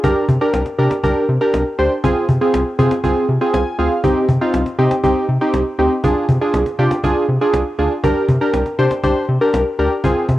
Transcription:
0.04 0.13 C2 loud
0.04 0.25 D4 medium
0.04 0.25 G4 medium
0.04 0.25 A#4 medium
0.04 cajon bass loud
0.29 0.38 C3 loud
0.29 cajon bass medium
0.41 0.63 D4 medium
0.41 0.63 G4 medium
0.41 0.63 A#4 medium
0.54 0.63 C2 loud
0.54 cajon slap loud
0.66 cajon slap medium
0.79 0.88 C3 medium
0.79 0.93 D4 medium
0.79 0.93 G4 medium
0.79 0.93 A#4 medium
0.91 cajon slap loud
1.04 1.13 C2 loud
1.04 1.25 D4 medium
1.04 1.25 G4 medium
1.04 1.25 A#4 medium
1.04 cajon bass medium
1.29 1.38 C3 loud
1.29 cajon slap soft
1.41 1.63 D4 medium
1.41 1.63 G4 medium
1.41 1.63 A#4 medium
1.54 1.63 C2 loud
1.54 cajon slap loud
1.79 1.88 D2 medium
1.79 1.93 D4 medium
1.79 1.93 G4 medium
1.79 1.93 C5 medium
1.79 cajon slap soft
2.04 2.13 C2 loud
2.04 2.25 C4 medium
2.04 2.25 F4 medium
2.04 2.25 G#4 loud
2.04 cajon bass loud
2.29 2.38 C3 loud
2.29 cajon bass medium
2.41 2.63 C4 medium
2.41 2.63 F4 medium
2.41 2.63 G#4 medium
2.54 2.63 C2 loud
2.54 cajon slap loud
2.79 2.88 C3 loud
2.79 2.93 C4 medium
2.79 2.93 F4 medium
2.79 2.93 G#4 loud
2.79 cajon bass medium
2.91 cajon slap loud
3.03 3.13 C2 loud
3.03 3.25 C4 medium
3.03 3.25 F4 medium
3.03 3.25 G#4 loud
3.03 cajon bass medium
3.29 3.38 C3 loud
3.29 cajon slap soft
3.41 3.63 C4 medium
3.41 3.63 F4 medium
3.41 3.63 G#4 medium
3.53 3.63 C2 medium
3.53 3.77 G#5 medium
3.53 cajon slap loud
3.79 3.88 D2 medium
3.79 3.93 C4 medium
3.79 3.93 F4 medium
3.79 3.93 G#4 medium
3.79 4.02 F5 medium
4.04 4.13 C2 loud
4.04 4.25 C4 medium
4.04 4.25 D#4 medium
4.04 4.25 G4 medium
4.04 cajon bass loud
4.29 4.38 C3 loud
4.29 cajon bass loud
4.41 4.63 C4 medium
4.41 4.63 D#4 medium
4.41 4.63 F4 medium
4.54 4.63 C2 loud
4.54 cajon slap loud
4.66 cajon slap medium
4.79 4.88 C3 loud
4.79 4.93 C4 medium
4.79 4.93 D#4 medium
4.79 4.93 G4 loud
4.91 cajon slap loud
5.04 5.13 C2 loud
5.04 5.25 C4 medium
5.04 5.25 D#4 medium
5.04 5.25 G4 medium
5.04 cajon bass medium
5.29 5.38 C3 loud
5.29 cajon slap soft
5.41 5.63 C4 medium
5.41 5.63 D#4 medium
5.41 5.63 G4 medium
5.54 5.63 C2 medium
5.54 cajon slap loud
5.79 5.88 D2 medium
5.79 5.93 C4 medium
5.79 5.93 D#4 medium
5.79 5.93 G4 medium
5.79 cajon slap soft
6.04 6.13 C2 loud
6.04 6.25 D4 medium
6.04 6.25 F4 medium
6.04 6.25 G#4 medium
6.04 cajon bass loud
6.29 6.38 C3 loud
6.29 cajon bass loud
6.41 6.63 D4 medium
6.41 6.63 F4 medium
6.41 6.63 G#4 medium
6.54 6.63 C2 loud
6.54 cajon slap loud
6.66 cajon slap medium
6.79 6.88 C3 loud
6.79 6.93 D4 medium
6.79 6.93 F4 medium
6.79 6.93 G4 loud
6.91 cajon slap loud
7.03 7.13 C2 loud
7.03 7.25 D4 medium
7.03 7.25 F4 medium
7.03 7.25 G#4 loud
7.03 cajon bass medium
7.29 7.38 C3 loud
7.29 cajon slap soft
7.41 7.63 D4 medium
7.41 7.63 F4 medium
7.41 7.63 G#4 medium
7.53 7.63 C2 loud
7.53 cajon slap loud
7.79 7.88 D2 medium
7.79 7.93 D4 medium
7.79 7.93 F4 medium
7.79 7.93 G#4 medium
8.04 8.13 C2 loud
8.04 8.25 D4 medium
8.04 8.25 G4 medium
8.04 8.25 A#4 loud
8.04 cajon bass loud
8.29 8.38 C3 loud
8.29 cajon bass loud
8.41 8.63 D4 medium
8.41 8.63 G4 medium
8.41 8.63 A#4 medium
8.54 8.63 C2 loud
8.54 cajon slap loud
8.66 cajon slap medium
8.79 8.88 C3 loud
8.79 8.93 D4 medium
8.79 8.93 G4 medium
8.79 8.93 C5 loud
8.91 cajon slap loud
9.04 9.13 C2 loud
9.04 9.25 D4 medium
9.04 9.25 G4 medium
9.04 9.25 C5 medium
9.04 cajon bass medium
9.29 9.38 C3 loud
9.29 cajon slap soft
9.41 9.63 D4 medium
9.41 9.63 G4 medium
9.41 9.63 A#4 medium
9.54 9.63 C2 loud
9.54 cajon slap loud
9.79 9.88 D2 medium
9.79 9.93 D4 medium
9.79 9.93 G4 medium
9.79 9.93 A#4 medium
9.79 cajon slap soft
10.04 10.13 C2 loud
10.04 10.25 C4 medium
10.04 10.25 F4 medium
10.04 10.25 G#4 medium
10.04 cajon bass loud
10.29 10.38 C3 loud
10.29 cajon bass medium

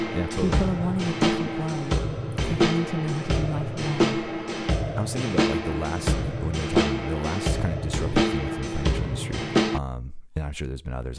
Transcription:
0.31 closed hi-hat medium
0.52 kick loud
0.52 snare soft
0.52 closed hi-hat medium
0.99 snare soft
0.99 closed hi-hat medium
1.21 snare loud
1.21 closed hi-hat medium
1.68 closed hi-hat medium
1.91 kick loud
1.91 closed hi-hat medium
2.38 kick medium
2.38 snare soft
2.38 closed hi-hat medium
2.60 snare loud
2.60 closed hi-hat medium
3.08 closed hi-hat medium
3.30 kick loud
3.30 snare soft
3.30 closed hi-hat medium
3.77 snare soft
3.77 closed hi-hat medium
4.00 snare loud
4.00 closed hi-hat medium
4.48 snare soft
4.48 closed hi-hat medium
4.69 kick loud
4.69 closed hi-hat medium
5.16 snare soft
5.16 closed hi-hat medium
5.37 snare loud
5.37 closed hi-hat medium
5.84 closed hi-hat medium
6.07 kick loud
6.07 snare soft
6.07 closed hi-hat medium
6.54 snare soft
6.54 closed hi-hat medium
6.76 snare loud
6.76 closed hi-hat medium
7.24 snare soft
7.24 closed hi-hat medium
7.46 kick loud
7.46 closed hi-hat medium
7.93 kick medium
7.93 closed hi-hat medium
8.16 snare loud
8.16 closed hi-hat medium
8.62 closed hi-hat medium
8.85 kick loud
8.85 snare soft
8.85 closed hi-hat medium
9.32 snare soft
9.32 closed hi-hat medium
9.55 snare loud
9.55 closed hi-hat medium

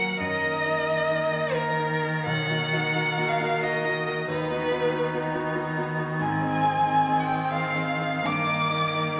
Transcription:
0.00 0.23 D#2 medium
0.00 0.22 F#3 medium
0.00 0.23 A#3 medium
0.00 0.23 F#4 medium
0.00 0.23 A#4 medium
0.00 2.22 A#4 medium
0.00 0.19 F#5 loud
0.20 0.42 F#2 loud
0.20 4.28 D#3 medium
0.20 1.56 D#5 loud
0.42 0.62 A#3 medium
0.42 0.63 D#4 medium
0.42 0.63 A#4 medium
0.65 0.85 A#3 medium
0.65 0.85 D#4 medium
0.65 0.86 A#4 medium
0.87 1.07 A#3 medium
0.87 1.08 D#4 medium
0.87 1.08 A#4 medium
1.10 1.30 A#3 medium
1.10 1.30 D#4 medium
1.10 1.30 A#4 medium
1.32 1.52 A#3 medium
1.32 1.52 D#4 medium
1.32 1.52 A#4 medium
1.55 1.76 A#3 medium
1.55 1.76 D#4 medium
1.55 2.25 A#4 loud
1.55 1.76 A#4 medium
1.78 2.00 A#3 medium
1.78 2.00 D#4 medium
1.78 2.00 A#4 medium
2.03 2.24 A#3 medium
2.03 2.24 D#4 medium
2.03 2.24 A#4 medium
2.24 2.48 B1 loud
2.24 4.23 A#4 medium
2.24 3.30 F#5 loud
2.49 2.70 A#3 medium
2.49 2.69 D#4 medium
2.49 2.70 F#4 medium
2.72 2.92 A#3 medium
2.72 2.93 D#4 medium
2.72 2.93 F#4 medium
2.94 3.14 A#3 medium
2.94 3.15 D#4 medium
2.94 3.15 F#4 medium
3.17 3.38 A#3 medium
3.17 3.38 D#4 medium
3.17 3.38 F#4 medium
3.29 3.64 F5 loud
3.39 3.59 A#3 medium
3.39 3.60 D#4 medium
3.39 3.60 F#4 medium
3.62 3.82 A#3 medium
3.62 3.82 D#4 medium
3.62 3.82 F#4 medium
3.62 4.28 D#5 loud
3.84 4.04 A#3 medium
3.84 4.04 D#4 medium
3.84 4.04 F#4 medium
4.07 4.26 A#3 medium
4.07 4.26 D#4 medium
4.07 4.26 F#4 medium
4.28 4.49 D#2 medium
4.28 8.20 D#3 loud
4.28 6.21 D#4 medium
4.28 5.54 B4 loud
4.50 4.70 B3 medium
4.50 4.70 D#4 medium
4.50 4.70 F#4 medium
4.72 4.91 B3 medium
4.72 4.91 D#4 medium
4.72 4.91 F#4 medium
4.93 5.12 B3 medium
4.93 5.12 D#4 medium
4.93 5.12 F#4 medium
5.13 5.32 B3 medium
5.13 5.32 D#4 medium
5.13 5.33 F#4 medium
5.34 5.53 B3 medium
5.34 5.53 D#4 medium
5.34 5.53 F#4 medium
5.54 5.74 B3 medium
5.54 5.74 D#4 medium
5.54 5.74 F#4 medium
5.77 5.96 B3 medium
5.77 5.96 D#4 medium
5.77 5.96 F#4 medium
5.98 6.17 B3 medium
5.98 6.17 D#4 medium
5.98 6.17 F#4 medium
6.19 6.41 G#2 loud
6.19 8.25 C4 loud
6.19 7.21 G#5 loud
6.41 6.61 C4 medium
6.41 6.61 D#4 medium
6.41 6.61 G#4 medium
6.63 6.83 C4 medium
6.63 6.83 D#4 medium
6.63 6.84 G#4 medium
6.85 7.05 C4 medium
6.85 7.06 D#4 medium
6.85 7.06 G#4 medium
7.07 7.27 C4 medium
7.07 7.27 D#4 medium
7.07 7.28 G#4 medium
7.19 7.52 G5 loud
7.29 7.49 C4 medium
7.29 7.49 D#4 medium
7.29 7.50 G#4 medium
7.52 7.73 C4 medium
7.52 7.73 D#4 medium
7.52 7.73 G#4 medium
7.52 8.28 F5 loud
7.74 7.97 C4 medium
7.74 7.97 D#4 medium
7.74 7.97 G#4 medium
7.99 8.21 C4 medium
7.99 8.21 D#4 medium
7.99 8.21 G#4 medium
8.23 8.46 G2 loud
8.23 9.20 D#3 loud
8.23 9.20 A#3 loud
8.23 9.20 D6 loud
8.47 8.68 A#3 medium
8.47 8.68 D#4 medium
8.47 8.68 A#4 medium
8.70 8.91 A#3 medium
8.70 8.91 D#4 medium
8.70 8.91 A#4 medium
8.94 9.14 A#3 medium
8.94 9.15 D#4 medium
8.94 9.15 A#4 medium
9.16 9.20 A#3 medium

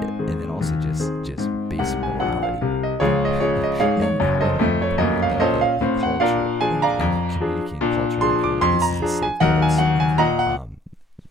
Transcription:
0.00 0.14 G#2 medium
0.00 0.19 C4 medium
0.00 2.58 C5 medium
0.00 2.58 D#5 medium
0.00 2.01 G#5 medium
0.19 0.42 D#3 soft
0.19 0.42 C4 soft
0.19 0.42 G#4 soft
0.61 0.95 D#2 medium
0.99 1.22 D#3 soft
0.99 1.22 C4 soft
0.99 1.23 G#4 soft
1.38 1.73 G#2 medium
1.38 1.62 C4 soft
1.79 2.10 C2 medium
1.79 2.10 C3 medium
1.79 2.02 F#5 medium
2.03 2.21 G#5 medium
2.20 2.51 A#1 medium
2.20 2.51 A#2 medium
2.20 2.43 F#5 medium
2.43 2.83 F5 medium
2.61 2.92 C2 medium
2.61 2.92 C3 medium
2.83 3.02 D#5 medium
3.00 3.35 C#2 loud
3.00 3.24 F3 medium
3.00 3.22 F4 medium
3.00 3.22 G#4 medium
3.00 3.23 C#5 loud
3.25 3.42 D#5 medium
3.40 3.63 F3 medium
3.40 3.63 C#4 medium
3.40 3.64 G#4 medium
3.40 3.63 C#5 medium
3.63 3.82 D#5 medium
3.80 4.15 G#2 medium
3.80 4.01 G#4 medium
3.80 4.00 C#5 medium
3.80 4.03 F5 loud
4.02 4.43 C#5 medium
4.20 4.53 F#1 medium
4.20 4.53 F#2 medium
4.41 4.80 A4 medium
4.41 4.80 C5 medium
4.41 4.82 D#5 medium
4.59 4.92 F2 medium
4.59 4.93 A3 medium
4.82 5.01 C#5 medium
4.98 5.31 F#2 medium
4.98 5.33 A#3 medium
4.98 5.22 D#5 medium
5.22 5.41 F5 medium
5.40 5.72 A#2 medium
5.40 5.73 C#4 medium
5.40 5.62 A4 medium
5.40 5.61 C5 medium
5.40 5.62 D#5 loud
5.61 6.02 F5 loud
5.81 6.13 A2 medium
5.81 6.14 C4 medium
6.03 6.21 F#5 medium
6.20 6.55 A#2 medium
6.20 6.44 D4 medium
6.20 6.58 A#4 medium
6.20 6.58 D5 medium
6.20 6.61 F5 loud
6.61 6.83 F3 medium
6.61 6.83 D4 medium
6.61 6.83 G#4 medium
6.61 6.83 G#5 loud
6.82 7.77 D5 medium
6.82 7.77 F5 medium
6.82 7.81 A#5 loud
7.00 7.35 F2 medium
7.40 7.63 F3 medium
7.40 7.63 D4 medium
7.40 7.63 G#4 medium
7.81 8.15 A#2 loud
7.81 8.04 D4 medium
8.21 8.43 F3 medium
8.21 8.43 D4 medium
8.21 8.44 G#4 medium
8.21 8.43 C6 loud
8.44 8.61 D6 medium
8.61 8.95 F2 medium
8.61 8.83 C6 loud
8.82 9.22 A#5 loud
9.02 9.24 F3 medium
9.02 9.24 D4 medium
9.02 9.24 G#4 medium
9.22 9.40 G#5 medium
9.40 9.75 D#2 loud
9.40 9.64 F#3 medium
9.40 9.62 A#4 medium
9.40 9.61 D#5 medium
9.40 9.62 F#5 loud
9.62 9.80 G#5 loud
9.78 10.01 F#3 medium
9.78 10.02 D#4 medium
9.78 10.02 F#4 medium
9.78 10.01 F#5 loud
10.00 10.19 G#5 loud
10.18 10.53 A#2 loud
10.18 10.40 D#5 medium
10.18 10.37 F#5 medium
10.18 10.41 A#5 loud
10.39 10.58 F#5 loud

